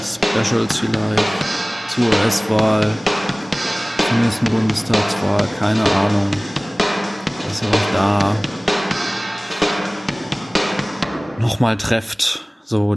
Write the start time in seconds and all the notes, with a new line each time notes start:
0.00 open hi-hat
0.22 snare, open hi-hat
0.47 open hi-hat
0.70 kick, open hi-hat
0.93 kick, open hi-hat
1.17 snare, open hi-hat
1.41 kick, crash
1.88 open hi-hat
2.01 snare
2.12 snare, open hi-hat
2.36 open hi-hat
2.59 kick, open hi-hat
2.82 kick, open hi-hat
3.06 snare, open hi-hat
3.29 kick, open hi-hat
3.52 kick, crash
3.65 snare
3.76 open hi-hat
3.99 snare, open hi-hat
4.23 open hi-hat
4.46 kick, open hi-hat
4.70 kick, open hi-hat
4.94 snare, open hi-hat
5.16 open hi-hat
5.39 kick, open hi-hat
5.63 open hi-hat
5.74 snare
5.86 snare, open hi-hat
6.09 open hi-hat
6.32 kick, open hi-hat
6.56 kick, open hi-hat
6.80 snare, open hi-hat
7.04 open hi-hat
7.27 kick, open hi-hat
7.39 snare
7.49 open hi-hat
7.62 snare
7.73 snare, open hi-hat
7.97 open hi-hat
8.20 kick, open hi-hat
8.44 kick, open hi-hat
8.68 snare, open hi-hat
8.91 kick, crash
9.38 open hi-hat
9.50 snare
9.62 snare, open hi-hat
9.85 open hi-hat
10.08 kick, open hi-hat
10.32 kick, open hi-hat
10.55 snare, open hi-hat
10.79 kick, open hi-hat
11.02 kick, floor tom